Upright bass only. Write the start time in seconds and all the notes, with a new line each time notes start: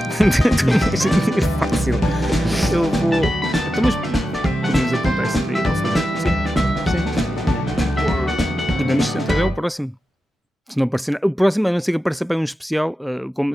Already playing: A#2
0.21 D#2
0.51 F2
0.70 muted upright bass stroke
0.82 G2
1.11 E2
1.42 D2
1.72 C2
2.03 B1
2.32 A1
2.63 B1
2.82 muted upright bass stroke
2.93 C2
3.23 D2
3.54 E2
3.84 F#2
4.14 A2
4.34 muted upright bass stroke
4.44 C3
4.74 B2
5.05 A2
5.35 E2
5.65 G2
5.95 E2
6.26 D2
6.56 C2
6.76 muted upright bass stroke
6.86 D2
7.17 A1
7.47 B1
7.78 C#2
8.08 D2
8.38 E2
8.69 F#2
8.99 A2
9.30 G1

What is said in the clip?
tu és fácil. Eu vou. Então, mas podemos apontar essa ideia para fazer. Sim. Sim. Yeah. Podemos tentar já o próximo. Se não aparecer O próximo, a não ser que apareça para um especial, uh, como